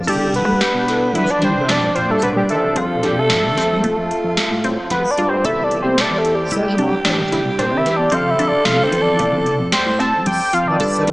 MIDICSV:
0, 0, Header, 1, 7, 480
1, 0, Start_track
1, 0, Tempo, 536193
1, 71, Time_signature, 5, 2, 24, 8
1, 9938, End_track
2, 0, Start_track
2, 0, Title_t, "Analog synth lead"
2, 0, Program_c, 0, 81
2, 79, Note_on_c, 0, 67, 91
2, 79, Note_on_c, 0, 74, 91
2, 298, Note_off_c, 0, 67, 0
2, 298, Note_off_c, 0, 74, 0
2, 320, Note_on_c, 0, 71, 88
2, 320, Note_on_c, 0, 78, 88
2, 999, Note_off_c, 0, 71, 0
2, 999, Note_off_c, 0, 78, 0
2, 1052, Note_on_c, 0, 71, 104
2, 1052, Note_on_c, 0, 78, 104
2, 1166, Note_on_c, 0, 74, 96
2, 1166, Note_on_c, 0, 81, 96
2, 1179, Note_off_c, 0, 71, 0
2, 1179, Note_off_c, 0, 78, 0
2, 1278, Note_off_c, 0, 74, 0
2, 1278, Note_off_c, 0, 81, 0
2, 1292, Note_on_c, 0, 72, 92
2, 1292, Note_on_c, 0, 79, 92
2, 1528, Note_on_c, 0, 74, 98
2, 1528, Note_on_c, 0, 81, 98
2, 1542, Note_off_c, 0, 72, 0
2, 1542, Note_off_c, 0, 79, 0
2, 1741, Note_off_c, 0, 74, 0
2, 1741, Note_off_c, 0, 81, 0
2, 1746, Note_on_c, 0, 72, 83
2, 1746, Note_on_c, 0, 79, 83
2, 1885, Note_on_c, 0, 69, 90
2, 1885, Note_on_c, 0, 76, 90
2, 1899, Note_off_c, 0, 72, 0
2, 1899, Note_off_c, 0, 79, 0
2, 1993, Note_off_c, 0, 69, 0
2, 1993, Note_off_c, 0, 76, 0
2, 1998, Note_on_c, 0, 71, 96
2, 1998, Note_on_c, 0, 78, 96
2, 2050, Note_off_c, 0, 71, 0
2, 2050, Note_off_c, 0, 78, 0
2, 2120, Note_on_c, 0, 67, 87
2, 2120, Note_on_c, 0, 74, 87
2, 2172, Note_off_c, 0, 67, 0
2, 2172, Note_off_c, 0, 74, 0
2, 2240, Note_on_c, 0, 69, 85
2, 2240, Note_on_c, 0, 76, 85
2, 2485, Note_on_c, 0, 65, 90
2, 2485, Note_on_c, 0, 72, 90
2, 2499, Note_off_c, 0, 69, 0
2, 2499, Note_off_c, 0, 76, 0
2, 2717, Note_off_c, 0, 65, 0
2, 2717, Note_off_c, 0, 72, 0
2, 2731, Note_on_c, 0, 67, 75
2, 2731, Note_on_c, 0, 74, 75
2, 2855, Note_on_c, 0, 69, 90
2, 2855, Note_on_c, 0, 76, 90
2, 2868, Note_off_c, 0, 67, 0
2, 2868, Note_off_c, 0, 74, 0
2, 4042, Note_off_c, 0, 69, 0
2, 4042, Note_off_c, 0, 76, 0
2, 4396, Note_on_c, 0, 71, 83
2, 4396, Note_on_c, 0, 78, 83
2, 4570, Note_on_c, 0, 74, 93
2, 4570, Note_on_c, 0, 81, 93
2, 4584, Note_off_c, 0, 71, 0
2, 4584, Note_off_c, 0, 78, 0
2, 4732, Note_on_c, 0, 72, 96
2, 4732, Note_on_c, 0, 79, 96
2, 4746, Note_off_c, 0, 74, 0
2, 4746, Note_off_c, 0, 81, 0
2, 4876, Note_on_c, 0, 76, 96
2, 4876, Note_on_c, 0, 83, 96
2, 4890, Note_off_c, 0, 72, 0
2, 4890, Note_off_c, 0, 79, 0
2, 5045, Note_on_c, 0, 74, 89
2, 5045, Note_on_c, 0, 81, 89
2, 5058, Note_off_c, 0, 76, 0
2, 5058, Note_off_c, 0, 83, 0
2, 5197, Note_off_c, 0, 74, 0
2, 5197, Note_off_c, 0, 81, 0
2, 5213, Note_on_c, 0, 72, 89
2, 5213, Note_on_c, 0, 79, 89
2, 5377, Note_on_c, 0, 74, 104
2, 5377, Note_on_c, 0, 81, 104
2, 5390, Note_off_c, 0, 72, 0
2, 5390, Note_off_c, 0, 79, 0
2, 5531, Note_on_c, 0, 69, 87
2, 5531, Note_on_c, 0, 76, 87
2, 5545, Note_off_c, 0, 74, 0
2, 5545, Note_off_c, 0, 81, 0
2, 5681, Note_on_c, 0, 67, 77
2, 5681, Note_on_c, 0, 74, 77
2, 5695, Note_off_c, 0, 69, 0
2, 5695, Note_off_c, 0, 76, 0
2, 6156, Note_off_c, 0, 67, 0
2, 6156, Note_off_c, 0, 74, 0
2, 6793, Note_on_c, 0, 72, 81
2, 6793, Note_on_c, 0, 79, 81
2, 6957, Note_on_c, 0, 76, 86
2, 6957, Note_on_c, 0, 83, 86
2, 6970, Note_off_c, 0, 72, 0
2, 6970, Note_off_c, 0, 79, 0
2, 7128, Note_on_c, 0, 74, 83
2, 7128, Note_on_c, 0, 81, 83
2, 7142, Note_off_c, 0, 76, 0
2, 7142, Note_off_c, 0, 83, 0
2, 7285, Note_on_c, 0, 77, 92
2, 7285, Note_on_c, 0, 84, 92
2, 7298, Note_off_c, 0, 74, 0
2, 7298, Note_off_c, 0, 81, 0
2, 7432, Note_on_c, 0, 76, 81
2, 7432, Note_on_c, 0, 83, 81
2, 7446, Note_off_c, 0, 77, 0
2, 7446, Note_off_c, 0, 84, 0
2, 7587, Note_on_c, 0, 74, 85
2, 7587, Note_on_c, 0, 81, 85
2, 7600, Note_off_c, 0, 76, 0
2, 7600, Note_off_c, 0, 83, 0
2, 7736, Note_off_c, 0, 74, 0
2, 7736, Note_off_c, 0, 81, 0
2, 7742, Note_on_c, 0, 77, 96
2, 7742, Note_on_c, 0, 84, 96
2, 7895, Note_off_c, 0, 77, 0
2, 7895, Note_off_c, 0, 84, 0
2, 7908, Note_on_c, 0, 72, 80
2, 7908, Note_on_c, 0, 79, 80
2, 8067, Note_on_c, 0, 74, 92
2, 8067, Note_on_c, 0, 81, 92
2, 8081, Note_off_c, 0, 72, 0
2, 8081, Note_off_c, 0, 79, 0
2, 8550, Note_off_c, 0, 74, 0
2, 8550, Note_off_c, 0, 81, 0
2, 8710, Note_on_c, 0, 72, 96
2, 8710, Note_on_c, 0, 79, 96
2, 8944, Note_on_c, 0, 81, 96
2, 8944, Note_on_c, 0, 88, 96
2, 8957, Note_off_c, 0, 72, 0
2, 8957, Note_off_c, 0, 79, 0
2, 9185, Note_off_c, 0, 81, 0
2, 9185, Note_off_c, 0, 88, 0
2, 9191, Note_on_c, 0, 79, 93
2, 9191, Note_on_c, 0, 86, 93
2, 9434, Note_on_c, 0, 77, 95
2, 9434, Note_on_c, 0, 84, 95
2, 9448, Note_off_c, 0, 79, 0
2, 9448, Note_off_c, 0, 86, 0
2, 9556, Note_on_c, 0, 74, 84
2, 9556, Note_on_c, 0, 81, 84
2, 9569, Note_off_c, 0, 77, 0
2, 9569, Note_off_c, 0, 84, 0
2, 9938, Note_off_c, 0, 74, 0
2, 9938, Note_off_c, 0, 81, 0
2, 9938, End_track
3, 0, Start_track
3, 0, Title_t, "Alto saxophone"
3, 0, Program_c, 1, 65
3, 70, Note_on_c, 1, 62, 83
3, 2434, Note_off_c, 1, 62, 0
3, 2477, Note_on_c, 1, 69, 105
3, 3429, Note_on_c, 1, 65, 89
3, 3442, Note_off_c, 1, 69, 0
3, 4630, Note_off_c, 1, 65, 0
3, 4871, Note_on_c, 1, 67, 96
3, 7235, Note_off_c, 1, 67, 0
3, 7270, Note_on_c, 1, 69, 113
3, 9395, Note_off_c, 1, 69, 0
3, 9663, Note_on_c, 1, 71, 102
3, 9938, Note_off_c, 1, 71, 0
3, 9938, End_track
4, 0, Start_track
4, 0, Title_t, "Tine electric piano"
4, 0, Program_c, 2, 4
4, 57, Note_on_c, 2, 59, 59
4, 68, Note_on_c, 2, 64, 51
4, 74, Note_on_c, 2, 69, 65
4, 231, Note_off_c, 2, 59, 0
4, 237, Note_off_c, 2, 64, 0
4, 240, Note_off_c, 2, 69, 0
4, 786, Note_on_c, 2, 59, 67
4, 793, Note_on_c, 2, 64, 53
4, 803, Note_on_c, 2, 69, 74
4, 956, Note_off_c, 2, 59, 0
4, 959, Note_off_c, 2, 64, 0
4, 965, Note_off_c, 2, 69, 0
4, 2463, Note_on_c, 2, 60, 63
4, 2474, Note_on_c, 2, 65, 57
4, 2480, Note_on_c, 2, 69, 65
4, 2802, Note_off_c, 2, 60, 0
4, 2808, Note_off_c, 2, 65, 0
4, 2811, Note_off_c, 2, 69, 0
4, 4876, Note_on_c, 2, 59, 57
4, 4880, Note_on_c, 2, 64, 50
4, 4894, Note_on_c, 2, 69, 64
4, 5545, Note_off_c, 2, 59, 0
4, 5547, Note_off_c, 2, 64, 0
4, 5554, Note_off_c, 2, 69, 0
4, 5579, Note_on_c, 2, 59, 53
4, 5588, Note_on_c, 2, 64, 54
4, 5602, Note_on_c, 2, 69, 67
4, 5752, Note_off_c, 2, 59, 0
4, 5757, Note_off_c, 2, 64, 0
4, 5764, Note_off_c, 2, 69, 0
4, 7748, Note_on_c, 2, 59, 55
4, 7754, Note_on_c, 2, 64, 49
4, 7767, Note_on_c, 2, 69, 60
4, 8215, Note_off_c, 2, 59, 0
4, 8226, Note_on_c, 2, 59, 64
4, 8229, Note_off_c, 2, 64, 0
4, 8230, Note_off_c, 2, 69, 0
4, 8240, Note_on_c, 2, 64, 60
4, 8241, Note_on_c, 2, 69, 68
4, 8565, Note_off_c, 2, 59, 0
4, 8572, Note_off_c, 2, 64, 0
4, 8572, Note_off_c, 2, 69, 0
4, 9909, Note_on_c, 2, 59, 63
4, 9938, Note_off_c, 2, 59, 0
4, 9938, End_track
5, 0, Start_track
5, 0, Title_t, "Synth arpeggio sound"
5, 0, Program_c, 3, 84
5, 66, Note_on_c, 3, 69, 83
5, 480, Note_off_c, 3, 69, 0
5, 544, Note_on_c, 3, 67, 85
5, 959, Note_off_c, 3, 67, 0
5, 1032, Note_on_c, 3, 64, 79
5, 1237, Note_off_c, 3, 64, 0
5, 1269, Note_on_c, 3, 62, 78
5, 1476, Note_off_c, 3, 62, 0
5, 1508, Note_on_c, 3, 62, 96
5, 1715, Note_off_c, 3, 62, 0
5, 1753, Note_on_c, 3, 65, 75
5, 1958, Note_off_c, 3, 65, 0
5, 1993, Note_on_c, 3, 62, 79
5, 2404, Note_off_c, 3, 62, 0
5, 2475, Note_on_c, 3, 60, 86
5, 2679, Note_off_c, 3, 60, 0
5, 2713, Note_on_c, 3, 62, 71
5, 3124, Note_off_c, 3, 62, 0
5, 3200, Note_on_c, 3, 60, 71
5, 3402, Note_off_c, 3, 60, 0
5, 3439, Note_on_c, 3, 57, 76
5, 3847, Note_off_c, 3, 57, 0
5, 4158, Note_on_c, 3, 60, 77
5, 4567, Note_off_c, 3, 60, 0
5, 4641, Note_on_c, 3, 65, 78
5, 4843, Note_off_c, 3, 65, 0
5, 4880, Note_on_c, 3, 69, 82
5, 5288, Note_off_c, 3, 69, 0
5, 5357, Note_on_c, 3, 67, 86
5, 5767, Note_off_c, 3, 67, 0
5, 5835, Note_on_c, 3, 64, 80
5, 6039, Note_off_c, 3, 64, 0
5, 6075, Note_on_c, 3, 62, 76
5, 6279, Note_off_c, 3, 62, 0
5, 6313, Note_on_c, 3, 62, 93
5, 6518, Note_off_c, 3, 62, 0
5, 6556, Note_on_c, 3, 64, 73
5, 6760, Note_off_c, 3, 64, 0
5, 6793, Note_on_c, 3, 62, 83
5, 7205, Note_off_c, 3, 62, 0
5, 7266, Note_on_c, 3, 60, 83
5, 7475, Note_off_c, 3, 60, 0
5, 7512, Note_on_c, 3, 62, 71
5, 7924, Note_off_c, 3, 62, 0
5, 7992, Note_on_c, 3, 60, 72
5, 8198, Note_off_c, 3, 60, 0
5, 8233, Note_on_c, 3, 57, 82
5, 8645, Note_off_c, 3, 57, 0
5, 8950, Note_on_c, 3, 60, 75
5, 9363, Note_off_c, 3, 60, 0
5, 9429, Note_on_c, 3, 65, 77
5, 9636, Note_off_c, 3, 65, 0
5, 9671, Note_on_c, 3, 69, 91
5, 9938, Note_off_c, 3, 69, 0
5, 9938, End_track
6, 0, Start_track
6, 0, Title_t, "Fingered electric bass"
6, 0, Program_c, 4, 33
6, 73, Note_on_c, 4, 43, 93
6, 410, Note_off_c, 4, 43, 0
6, 432, Note_on_c, 4, 55, 82
6, 544, Note_off_c, 4, 55, 0
6, 664, Note_on_c, 4, 47, 79
6, 1029, Note_off_c, 4, 47, 0
6, 1029, Note_on_c, 4, 43, 81
6, 1142, Note_off_c, 4, 43, 0
6, 1273, Note_on_c, 4, 55, 79
6, 1384, Note_off_c, 4, 55, 0
6, 1511, Note_on_c, 4, 41, 82
6, 1849, Note_off_c, 4, 41, 0
6, 1875, Note_on_c, 4, 43, 79
6, 2098, Note_off_c, 4, 43, 0
6, 2115, Note_on_c, 4, 55, 82
6, 2225, Note_off_c, 4, 55, 0
6, 2355, Note_on_c, 4, 36, 75
6, 2465, Note_off_c, 4, 36, 0
6, 2471, Note_on_c, 4, 41, 101
6, 2696, Note_off_c, 4, 41, 0
6, 2722, Note_on_c, 4, 41, 86
6, 2829, Note_off_c, 4, 41, 0
6, 2954, Note_on_c, 4, 41, 87
6, 3064, Note_off_c, 4, 41, 0
6, 3193, Note_on_c, 4, 41, 82
6, 3530, Note_off_c, 4, 41, 0
6, 3557, Note_on_c, 4, 41, 76
6, 3666, Note_off_c, 4, 41, 0
6, 3796, Note_on_c, 4, 41, 81
6, 3906, Note_off_c, 4, 41, 0
6, 4035, Note_on_c, 4, 45, 85
6, 4258, Note_off_c, 4, 45, 0
6, 4395, Note_on_c, 4, 41, 79
6, 4505, Note_off_c, 4, 41, 0
6, 4636, Note_on_c, 4, 43, 76
6, 4858, Note_off_c, 4, 43, 0
6, 4873, Note_on_c, 4, 36, 93
6, 5209, Note_off_c, 4, 36, 0
6, 5230, Note_on_c, 4, 48, 87
6, 5343, Note_off_c, 4, 48, 0
6, 5467, Note_on_c, 4, 40, 80
6, 5830, Note_off_c, 4, 40, 0
6, 5830, Note_on_c, 4, 36, 79
6, 5943, Note_off_c, 4, 36, 0
6, 6071, Note_on_c, 4, 48, 81
6, 6183, Note_off_c, 4, 48, 0
6, 6314, Note_on_c, 4, 33, 81
6, 6650, Note_off_c, 4, 33, 0
6, 6665, Note_on_c, 4, 36, 81
6, 6893, Note_off_c, 4, 36, 0
6, 6905, Note_on_c, 4, 48, 83
6, 7021, Note_off_c, 4, 48, 0
6, 7151, Note_on_c, 4, 40, 84
6, 7264, Note_off_c, 4, 40, 0
6, 7275, Note_on_c, 4, 41, 110
6, 7498, Note_off_c, 4, 41, 0
6, 7502, Note_on_c, 4, 41, 84
6, 7619, Note_off_c, 4, 41, 0
6, 7742, Note_on_c, 4, 41, 88
6, 7859, Note_off_c, 4, 41, 0
6, 7983, Note_on_c, 4, 41, 83
6, 8325, Note_off_c, 4, 41, 0
6, 8340, Note_on_c, 4, 41, 79
6, 8458, Note_off_c, 4, 41, 0
6, 8582, Note_on_c, 4, 41, 92
6, 8699, Note_off_c, 4, 41, 0
6, 8827, Note_on_c, 4, 45, 87
6, 9055, Note_off_c, 4, 45, 0
6, 9189, Note_on_c, 4, 41, 82
6, 9303, Note_off_c, 4, 41, 0
6, 9430, Note_on_c, 4, 41, 78
6, 9656, Note_off_c, 4, 41, 0
6, 9670, Note_on_c, 4, 43, 90
6, 9938, Note_off_c, 4, 43, 0
6, 9938, End_track
7, 0, Start_track
7, 0, Title_t, "Drums"
7, 70, Note_on_c, 9, 36, 87
7, 72, Note_on_c, 9, 42, 69
7, 72, Note_on_c, 9, 49, 78
7, 160, Note_off_c, 9, 36, 0
7, 161, Note_off_c, 9, 42, 0
7, 161, Note_off_c, 9, 49, 0
7, 307, Note_on_c, 9, 42, 56
7, 397, Note_off_c, 9, 42, 0
7, 546, Note_on_c, 9, 38, 98
7, 546, Note_on_c, 9, 42, 72
7, 635, Note_off_c, 9, 38, 0
7, 635, Note_off_c, 9, 42, 0
7, 791, Note_on_c, 9, 38, 32
7, 791, Note_on_c, 9, 42, 55
7, 880, Note_off_c, 9, 38, 0
7, 880, Note_off_c, 9, 42, 0
7, 1030, Note_on_c, 9, 36, 100
7, 1031, Note_on_c, 9, 42, 77
7, 1120, Note_off_c, 9, 36, 0
7, 1120, Note_off_c, 9, 42, 0
7, 1269, Note_on_c, 9, 38, 28
7, 1269, Note_on_c, 9, 42, 51
7, 1359, Note_off_c, 9, 38, 0
7, 1359, Note_off_c, 9, 42, 0
7, 1512, Note_on_c, 9, 38, 100
7, 1512, Note_on_c, 9, 42, 84
7, 1602, Note_off_c, 9, 38, 0
7, 1602, Note_off_c, 9, 42, 0
7, 1751, Note_on_c, 9, 42, 52
7, 1841, Note_off_c, 9, 42, 0
7, 1988, Note_on_c, 9, 42, 76
7, 1990, Note_on_c, 9, 36, 85
7, 2077, Note_off_c, 9, 42, 0
7, 2080, Note_off_c, 9, 36, 0
7, 2230, Note_on_c, 9, 42, 59
7, 2320, Note_off_c, 9, 42, 0
7, 2469, Note_on_c, 9, 42, 76
7, 2472, Note_on_c, 9, 36, 96
7, 2559, Note_off_c, 9, 42, 0
7, 2561, Note_off_c, 9, 36, 0
7, 2714, Note_on_c, 9, 38, 31
7, 2714, Note_on_c, 9, 42, 58
7, 2803, Note_off_c, 9, 38, 0
7, 2803, Note_off_c, 9, 42, 0
7, 2952, Note_on_c, 9, 38, 99
7, 2952, Note_on_c, 9, 42, 70
7, 3042, Note_off_c, 9, 38, 0
7, 3042, Note_off_c, 9, 42, 0
7, 3201, Note_on_c, 9, 38, 32
7, 3201, Note_on_c, 9, 42, 56
7, 3290, Note_off_c, 9, 38, 0
7, 3290, Note_off_c, 9, 42, 0
7, 3434, Note_on_c, 9, 36, 98
7, 3436, Note_on_c, 9, 42, 74
7, 3523, Note_off_c, 9, 36, 0
7, 3526, Note_off_c, 9, 42, 0
7, 3679, Note_on_c, 9, 42, 48
7, 3769, Note_off_c, 9, 42, 0
7, 3914, Note_on_c, 9, 38, 95
7, 3914, Note_on_c, 9, 42, 78
7, 4004, Note_off_c, 9, 38, 0
7, 4004, Note_off_c, 9, 42, 0
7, 4154, Note_on_c, 9, 42, 50
7, 4244, Note_off_c, 9, 42, 0
7, 4390, Note_on_c, 9, 38, 31
7, 4390, Note_on_c, 9, 42, 71
7, 4392, Note_on_c, 9, 36, 96
7, 4479, Note_off_c, 9, 38, 0
7, 4479, Note_off_c, 9, 42, 0
7, 4481, Note_off_c, 9, 36, 0
7, 4632, Note_on_c, 9, 42, 56
7, 4722, Note_off_c, 9, 42, 0
7, 4873, Note_on_c, 9, 36, 101
7, 4875, Note_on_c, 9, 42, 76
7, 4963, Note_off_c, 9, 36, 0
7, 4965, Note_off_c, 9, 42, 0
7, 5113, Note_on_c, 9, 42, 55
7, 5203, Note_off_c, 9, 42, 0
7, 5353, Note_on_c, 9, 38, 104
7, 5353, Note_on_c, 9, 42, 78
7, 5442, Note_off_c, 9, 38, 0
7, 5442, Note_off_c, 9, 42, 0
7, 5593, Note_on_c, 9, 42, 53
7, 5682, Note_off_c, 9, 42, 0
7, 5828, Note_on_c, 9, 42, 78
7, 5830, Note_on_c, 9, 36, 95
7, 5917, Note_off_c, 9, 42, 0
7, 5920, Note_off_c, 9, 36, 0
7, 6071, Note_on_c, 9, 42, 57
7, 6161, Note_off_c, 9, 42, 0
7, 6309, Note_on_c, 9, 38, 112
7, 6309, Note_on_c, 9, 42, 80
7, 6399, Note_off_c, 9, 38, 0
7, 6399, Note_off_c, 9, 42, 0
7, 6556, Note_on_c, 9, 38, 31
7, 6556, Note_on_c, 9, 42, 53
7, 6645, Note_off_c, 9, 38, 0
7, 6645, Note_off_c, 9, 42, 0
7, 6792, Note_on_c, 9, 36, 90
7, 6795, Note_on_c, 9, 38, 32
7, 6795, Note_on_c, 9, 42, 77
7, 6882, Note_off_c, 9, 36, 0
7, 6885, Note_off_c, 9, 38, 0
7, 6885, Note_off_c, 9, 42, 0
7, 7036, Note_on_c, 9, 38, 36
7, 7036, Note_on_c, 9, 42, 63
7, 7126, Note_off_c, 9, 38, 0
7, 7126, Note_off_c, 9, 42, 0
7, 7270, Note_on_c, 9, 36, 90
7, 7270, Note_on_c, 9, 42, 77
7, 7359, Note_off_c, 9, 42, 0
7, 7360, Note_off_c, 9, 36, 0
7, 7511, Note_on_c, 9, 42, 58
7, 7600, Note_off_c, 9, 42, 0
7, 7746, Note_on_c, 9, 38, 99
7, 7746, Note_on_c, 9, 42, 72
7, 7835, Note_off_c, 9, 38, 0
7, 7835, Note_off_c, 9, 42, 0
7, 7989, Note_on_c, 9, 42, 56
7, 8078, Note_off_c, 9, 42, 0
7, 8227, Note_on_c, 9, 42, 73
7, 8229, Note_on_c, 9, 36, 97
7, 8317, Note_off_c, 9, 42, 0
7, 8319, Note_off_c, 9, 36, 0
7, 8471, Note_on_c, 9, 42, 52
7, 8561, Note_off_c, 9, 42, 0
7, 8704, Note_on_c, 9, 38, 110
7, 8704, Note_on_c, 9, 42, 80
7, 8794, Note_off_c, 9, 38, 0
7, 8794, Note_off_c, 9, 42, 0
7, 8954, Note_on_c, 9, 38, 29
7, 8954, Note_on_c, 9, 42, 52
7, 9043, Note_off_c, 9, 38, 0
7, 9043, Note_off_c, 9, 42, 0
7, 9186, Note_on_c, 9, 42, 77
7, 9188, Note_on_c, 9, 36, 99
7, 9275, Note_off_c, 9, 42, 0
7, 9278, Note_off_c, 9, 36, 0
7, 9427, Note_on_c, 9, 42, 61
7, 9517, Note_off_c, 9, 42, 0
7, 9667, Note_on_c, 9, 42, 73
7, 9670, Note_on_c, 9, 36, 100
7, 9756, Note_off_c, 9, 42, 0
7, 9759, Note_off_c, 9, 36, 0
7, 9938, End_track
0, 0, End_of_file